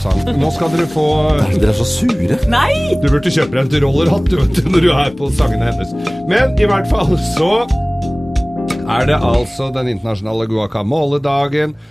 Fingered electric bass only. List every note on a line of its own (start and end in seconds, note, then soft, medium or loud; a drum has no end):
0.12 0.54 F1 medium
1.11 1.27 G1 medium
1.30 1.66 F2 medium
1.77 2.03 F1 medium
2.44 2.76 F#1 medium
2.76 3.18 F1 medium
3.74 3.96 G1 medium
3.95 4.44 F2 medium
4.42 4.68 A#1 medium
4.73 4.99 B1 medium
5.06 muted fingered electric bass stroke soft
5.28 5.37 C#2 medium
5.39 5.82 A#1 medium
6.39 6.55 C2 medium
6.58 6.94 A#2 medium
7.05 7.31 A#1 medium
7.71 8.04 F#1 medium
8.04 8.46 F1 medium
9.03 9.19 G1 medium
9.23 9.33 F2 medium